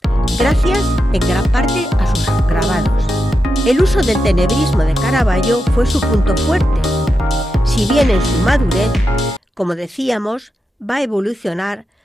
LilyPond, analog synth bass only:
\new Staff \with { instrumentName = "Analog synth bass" } { \clef bass \time 4/4 \key bes \dorian \tempo 4 = 128 bes,,8. bes,,8. bes,,8. bes,,8. aes,,16 r8. | aes,,8. aes,,8. aes,,8. aes,,8. ees,,16 r8. | des,8. des,8. des,8. des,8. aes,,16 r8. | ees,8. ees,8. ees,8. ees,8. des,16 r8. |
bes,,8. bes,,8. bes,,8. bes,,8. aes,,16 r8. | }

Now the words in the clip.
gracias en gran parte a sus grabados. El uso del tenebrismo de Caravaggio fue su punto fuerte, si bien en su madurez, como decíamos, va a evolucionar